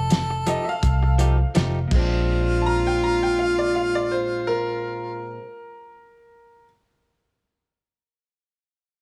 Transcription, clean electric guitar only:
0.10 muted clean electric guitar stroke
0.30 muted clean electric guitar stroke
0.47 F3 A3 D#4 G4
0.67 muted clean electric guitar stroke
1.03 muted clean electric guitar stroke
1.18 F3 A3 D#4 G4
1.38 muted clean electric guitar stroke
1.55 F3 A3 D#4 G4
1.88 A#2
1.92 G#3 C4
1.99 D4

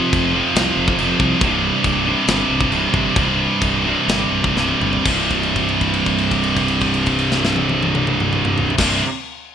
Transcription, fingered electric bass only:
0.12 F1
0.55 C2
0.77 F1
0.98 F1
1.20 C2
1.41 C1
1.84 C1
2.28 G1
2.50 C1
2.72 C1
2.94 G1
3.16 C1
3.62 C1
4.08 G1
4.32 C1
4.56 C1
4.81 G1
5.05 C1
8.78 C1

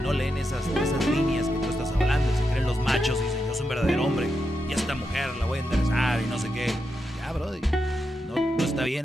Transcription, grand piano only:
0.65 E3
0.69 A3 C#4
0.76 F#4
3.81 D#3 G3 C#4
3.86 F4
5.71 G3 C4 D#4
8.58 D3 F#3 C#4
8.63 E4

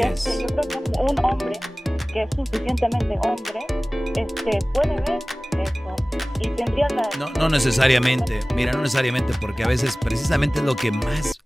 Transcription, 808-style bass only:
0.03 D1
0.63 A1
0.94 E1
1.17 E1
1.31 G1
1.86 C#2
2.32 G#1
2.69 C#2
2.92 F#2
3.00 F#1
3.15 A1
3.69 D1
4.29 A1
4.61 E1
4.84 E1
4.98 G1
5.52 C#2
5.98 G#1
6.44 G#1
6.67 F#1
6.81 A1
7.35 D1
7.96 A1
8.27 E1
8.50 E1
8.64 G1
9.19 C#2
9.64 C#2
10.02 G#1
10.25 B1
10.33 F#1
10.47 A1
11.02 D1

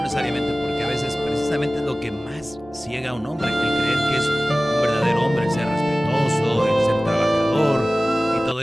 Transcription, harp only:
Already playing: C2 C4 E4 G4
0.10 D2
1.17 D4 F4 A4
3.40 D1 D2
3.95 A2
4.48 D3
5.01 F3
5.53 D3
6.03 A2
6.55 A1 A2
7.05 E3
7.54 A3
8.05 C4

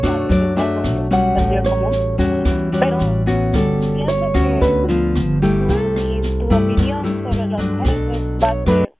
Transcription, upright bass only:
0.03 F#2
0.30 F#2
0.84 B1
1.37 A1
2.19 E2
2.45 E2
3.00 A1
3.53 G1
4.34 D2
4.62 D2
5.16 G1
5.69 C2
6.50 G2
6.77 G2
7.31 G2
7.85 B1
8.66 F#2

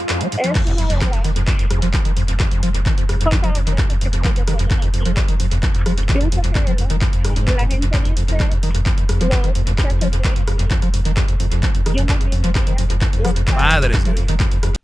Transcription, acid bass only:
0.09 F2
0.21 G#3
0.32 G#2
0.44 F3
0.55 F2
0.67 F2
0.78 F2
0.90 F2
1.01 F3
1.13 F2
1.24 D#3
1.36 F2
1.47 F2
1.59 F2
1.70 F2
1.82 F3
1.93 F2
2.05 D#3
2.17 F2
2.28 F2
2.40 F2
2.51 F2
2.63 F3
2.74 F2
2.86 D#3
2.98 F2
3.09 F2
3.21 F2
3.32 F2
3.44 F3
3.55 F2
3.67 D#3
3.78 F2
3.90 F2
4.01 F2
4.13 F2
4.24 F3
4.36 F2
4.48 D#3
4.59 F2
4.71 F2
4.82 F2
4.94 F2
5.05 F3
5.17 F2
5.28 D#3
5.40 F2
5.52 F2
5.63 F2
5.75 F2
5.86 F3
5.98 F2
6.09 D#3
6.21 F2
6.32 F2
6.44 F2
6.55 F2
6.67 F3
6.79 F2
6.90 D#3
7.02 F2
7.13 F2
7.25 G#2
7.36 G#2
7.48 F2
7.59 G#2
7.71 F2
7.82 F2
7.94 F2
8.05 F2
8.17 F2
8.28 F2
8.40 F3
8.52 F2
8.63 D#3
8.75 F2
8.86 F2
8.98 F2
9.09 F2
9.21 F3
9.32 F2
9.44 D#3
9.55 F2
9.67 F2
9.78 F2
9.90 F2
10.01 F3
10.13 F2
10.24 D#3
10.36 F2
10.47 F2
10.59 F2
10.71 F2
10.82 F3
10.94 F2
11.05 D#3
11.17 F2
11.28 F2
11.40 F2
11.52 F2
11.63 F3
11.75 F2
11.86 D#3
11.98 F2
12.09 F2
12.21 F2
12.32 F2
12.44 F3
12.55 F2
12.67 D#3
12.78 F2
12.90 F2
13.01 F2
13.13 F2
13.24 F3
13.36 F2
13.48 D#3
13.59 F2
13.71 F2
13.82 F2
13.94 F2
14.06 F3
14.17 F2
14.29 D#3
14.40 F2
14.52 F2
14.63 F2

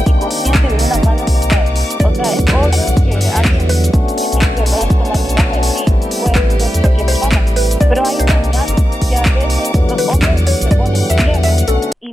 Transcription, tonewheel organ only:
0.06 A#3 C4 D4 D#4 G4
0.78 A#3 C4 D#4 G4
1.99 D3 E3 F#3 G3 B3
2.72 D3 E3 F#3 G3 B3
3.93 A3 B3 C#4 D4 F#4
4.65 A3 B3 C#4 D4 F#4
5.86 G3 A3 B3 C4 E4
6.59 G3 A3 C4 E4
7.80 A#3 C4 D4 D#4 G4
8.52 A#3 C4 D#4 G4
9.73 D3 E3 F#3 G3 B3
10.46 D3 E3 F#3 G3 B3
11.67 A3 B3 C#4 D4 F#4

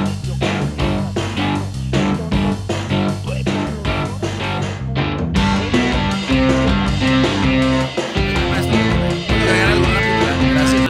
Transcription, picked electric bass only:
0.03 G1
0.22 C2
0.41 G2
0.62 D2
0.80 G1
0.98 G1
1.17 G1
1.37 G1
1.55 G1
1.74 C2
1.92 D2
2.12 E2
2.32 G1
2.50 G1
2.70 G1
2.89 G1
3.08 G1
3.26 C2
3.46 G2
3.66 D2
3.84 G1
4.03 G1
4.22 G1
4.41 G1
4.60 G1
4.80 C2
4.97 D2
5.17 E2
5.36 G1
5.54 G1
5.74 B1
5.92 G1
6.30 C2
6.67 G1
6.87 G1
7.05 C2
7.26 G1
7.43 C2
7.81 muted picked electric bass stroke
8.17 G2
8.35 F1
8.55 F1
8.72 A1
8.92 F1
9.09 muted picked electric bass stroke
9.29 A1
9.65 F1
9.85 A1
10.21 F1
10.40 C2

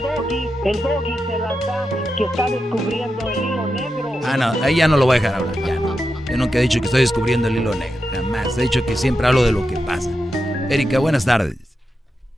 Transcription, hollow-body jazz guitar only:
0.18 A#3 E4 G#4
1.91 F3 A#3 D#4 G#4
2.78 G3 C4 E4
3.36 G3 C4 E4
4.53 G3 B3 E4 A4
5.40 G3 B3 E4 A4
5.84 G3 B3 E4 A4
7.57 E3 A#3 D4
8.45 A#3 D#4 F#4
8.87 A#3 D#4 F#4
10.33 F3 D#4 G4
10.77 G#3 C4 D4

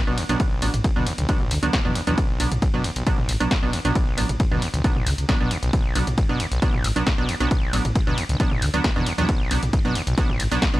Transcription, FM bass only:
0.07 B1
0.29 B1
0.62 A1
0.74 A1
0.96 D2
1.18 D2
1.51 D2
1.63 D2
1.85 E2
2.07 E2
2.40 B1
2.52 B1
2.74 F#1
2.96 B1
3.29 A1
3.41 B1
3.63 B1
3.85 B1
4.18 A1
4.29 A1
4.52 D2
4.74 D2
5.07 C#2
5.18 C#2
5.41 B1
5.63 B1
5.96 B1
6.07 B1
6.29 F#1
6.52 B1
6.84 A1
6.96 B1
7.18 B1
7.40 B1
7.73 A1
7.85 A1
8.07 D2
8.29 D2
8.62 D2
8.74 D2
8.96 E2
9.18 E2
9.51 B1
9.63 B1
9.85 F#1
10.07 B1
10.40 A1
10.52 B1
10.74 B1

